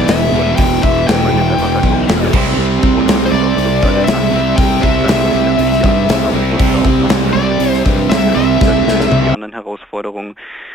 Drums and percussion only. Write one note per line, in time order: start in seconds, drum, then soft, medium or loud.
0.08 snare loud
0.08 open hi-hat medium
0.57 kick loud
0.57 open hi-hat medium
0.83 kick medium
1.08 snare loud
1.08 open hi-hat medium
1.58 open hi-hat medium
1.83 kick medium
2.09 snare loud
2.09 open hi-hat medium
2.33 kick loud
2.33 crash loud
2.83 kick loud
3.08 snare loud
3.08 open hi-hat medium
3.58 open hi-hat medium
3.83 kick medium
4.07 snare loud
4.07 open hi-hat medium
4.58 kick loud
4.58 open hi-hat medium
4.83 kick medium
5.08 snare loud
5.08 open hi-hat medium
5.59 open hi-hat medium
5.72 snare soft
5.84 kick medium
6.09 snare loud
6.09 open hi-hat medium
6.59 kick loud
6.59 open hi-hat medium
6.85 kick medium
7.09 snare loud
7.09 open hi-hat medium
7.60 open hi-hat medium
7.73 snare soft
7.86 kick medium
8.11 snare loud
8.11 open hi-hat medium
8.61 kick loud
8.61 snare medium
8.88 snare medium
9.00 snare medium
9.12 high tom medium